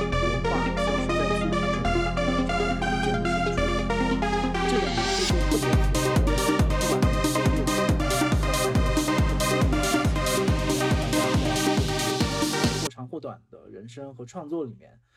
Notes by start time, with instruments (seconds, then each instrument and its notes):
Already playing: analog synth pad C3 F3 G#3
0.01 synth arpeggio sound G#4
0.12 analog synth bass F1, synth arpeggio sound C4, supersaw synth D5
0.23 synth arpeggio sound F4
0.34 synth arpeggio sound G#4
0.44 supersaw synth A#4, synth arpeggio sound F5
0.55 synth arpeggio sound C4
0.66 synth arpeggio sound C4
0.77 supersaw synth D5, synth arpeggio sound F5
0.87 synth arpeggio sound G#4
0.98 synth arpeggio sound C4
1.09 synth arpeggio sound F4, supersaw synth D#5
1.20 synth arpeggio sound G#4
1.30 synth arpeggio sound G#4
1.41 synth arpeggio sound F5
1.52 synth arpeggio sound F4, supersaw synth D5
1.63 synth arpeggio sound F5
1.74 synth arpeggio sound G#4
1.85 analog synth bass F1, synth arpeggio sound C4, supersaw synth F5
1.95 synth arpeggio sound F4
2.06 synth arpeggio sound G#4
2.17 supersaw synth D5, synth arpeggio sound F5
2.28 synth arpeggio sound C4
2.38 synth arpeggio sound C4
2.49 synth arpeggio sound F5, supersaw synth F5
2.60 synth arpeggio sound G#4
2.71 synth arpeggio sound C4
2.82 synth arpeggio sound F4, supersaw synth G5
2.92 synth arpeggio sound G#4
3.03 synth arpeggio sound G#4
3.14 synth arpeggio sound F5
3.25 synth arpeggio sound F4, supersaw synth F5
3.36 synth arpeggio sound F5
3.46 synth arpeggio sound G#4
3.57 analog synth bass F1, synth arpeggio sound C4, supersaw synth D5
3.68 synth arpeggio sound F4
3.79 synth arpeggio sound G#4
3.90 supersaw synth A#4, synth arpeggio sound F5
4.00 synth arpeggio sound C4
4.11 synth arpeggio sound C4
4.22 supersaw synth G#4, synth arpeggio sound F5
4.33 synth arpeggio sound G#4
4.44 synth arpeggio sound C4, reverse cymbal
4.54 synth arpeggio sound F4, supersaw synth G4
4.65 synth arpeggio sound G#4
4.76 synth arpeggio sound G#4
4.87 synth arpeggio sound F5
4.97 synth arpeggio sound F4, supersaw synth G4
5.08 synth arpeggio sound F5
5.19 synth arpeggio sound G#4
5.30 analog synth pad C2 C3 G3 D#4 G4, synth arpeggio sound C4, supersaw synth D#4 C5, kick, closed hi-hat, riser
5.41 synth arpeggio sound D#4, closed hi-hat
5.51 synth arpeggio sound G4, open hi-hat, high conga
5.62 supersaw synth D#4 G4, synth arpeggio sound D#5, closed hi-hat
5.73 synth arpeggio sound C4, kick, closed hi-hat
5.84 synth arpeggio sound C4, closed hi-hat
5.95 supersaw synth D#4 C5, synth arpeggio sound D#5, open hi-hat
6.05 synth arpeggio sound G4, closed hi-hat
6.16 synth arpeggio sound C4, kick, closed hi-hat
6.27 synth arpeggio sound D#4, supersaw synth A#4 D5, closed hi-hat, high conga
6.38 synth arpeggio sound G4, open hi-hat
6.49 synth arpeggio sound G4, closed hi-hat, high conga
6.59 synth arpeggio sound D#5, kick, closed hi-hat
6.70 synth arpeggio sound D#4, supersaw synth D#4 C5, closed hi-hat
6.81 synth arpeggio sound D#5, open hi-hat
6.92 synth arpeggio sound G4, closed hi-hat
7.02 synth arpeggio sound C4, supersaw synth C5 D#5, kick, closed hi-hat
7.13 synth arpeggio sound D#4, closed hi-hat
7.24 synth arpeggio sound G4, open hi-hat, high conga
7.35 supersaw synth D#4 C5, synth arpeggio sound D#5, closed hi-hat
7.46 synth arpeggio sound C4, kick, closed hi-hat
7.56 synth arpeggio sound C4, closed hi-hat
7.67 supersaw synth C5 D#5, synth arpeggio sound D#5, open hi-hat, high conga
7.78 synth arpeggio sound G4, closed hi-hat
7.89 synth arpeggio sound C4, kick, closed hi-hat, high conga
8.00 synth arpeggio sound D#4, supersaw synth D5 F5, closed hi-hat
8.10 synth arpeggio sound G4, open hi-hat
8.21 synth arpeggio sound G4, high conga
8.32 synth arpeggio sound D#5, kick, open hi-hat
8.43 synth arpeggio sound D#4, supersaw synth C5 D#5, closed hi-hat
8.54 synth arpeggio sound D#5, open hi-hat
8.64 synth arpeggio sound G4, closed hi-hat
8.75 synth arpeggio sound C4, supersaw synth C5 D#5, kick, closed hi-hat
8.86 synth arpeggio sound D#4, closed hi-hat
8.97 synth arpeggio sound G4, open hi-hat, high conga
9.08 supersaw synth D#4 C5, synth arpeggio sound D#5, closed hi-hat
9.18 synth arpeggio sound C4, kick, closed hi-hat
9.29 synth arpeggio sound C4, closed hi-hat
9.40 supersaw synth C5 D#5, synth arpeggio sound D#5, open hi-hat
9.51 synth arpeggio sound G4, closed hi-hat
9.61 synth arpeggio sound C4, kick, closed hi-hat
9.72 synth arpeggio sound D#4, supersaw synth D5 F5, closed hi-hat, high conga
9.83 synth arpeggio sound G4, open hi-hat
9.94 synth arpeggio sound G4, closed hi-hat, high conga
10.05 synth arpeggio sound D#5, kick, closed hi-hat
10.16 synth arpeggio sound D#4, supersaw synth C5 D#5, closed hi-hat
10.26 synth arpeggio sound D#5, open hi-hat
10.37 synth arpeggio sound G4, closed hi-hat
10.48 synth arpeggio sound C4, supersaw synth D#4 C5, kick, closed hi-hat
10.59 synth arpeggio sound D#4, closed hi-hat
10.70 synth arpeggio sound G4, open hi-hat, high conga
10.80 supersaw synth D#4 G4, synth arpeggio sound D#5, closed hi-hat
10.91 synth arpeggio sound C4, kick, closed hi-hat
11.02 synth arpeggio sound C4, closed hi-hat
11.13 supersaw synth D#4 C5, synth arpeggio sound D#5, open hi-hat, high conga
11.23 synth arpeggio sound G4, closed hi-hat
11.34 synth arpeggio sound C4, kick, closed hi-hat, high conga
11.45 synth arpeggio sound D#4, supersaw synth D#4 G4, closed hi-hat
11.56 synth arpeggio sound G4, open hi-hat
11.67 synth arpeggio sound G4, high conga
11.77 synth arpeggio sound D#5, kick, open hi-hat
11.88 synth arpeggio sound D#4, supersaw synth D#4 G4, closed hi-hat
11.99 synth arpeggio sound D#5, open hi-hat
12.10 synth arpeggio sound G4, closed hi-hat
12.20 analog synth pad G2 D3 A#3 F4 G4, synth arpeggio sound A#3, supersaw synth A#4 D5, kick, snare, closed hi-hat
12.31 synth arpeggio sound D4, closed hi-hat
12.42 synth arpeggio sound F4, open hi-hat, high conga
12.53 supersaw synth G4 A#4, synth arpeggio sound A#4, closed hi-hat
12.64 synth arpeggio sound A#3, kick, snare, closed hi-hat
12.74 synth arpeggio sound G4, closed hi-hat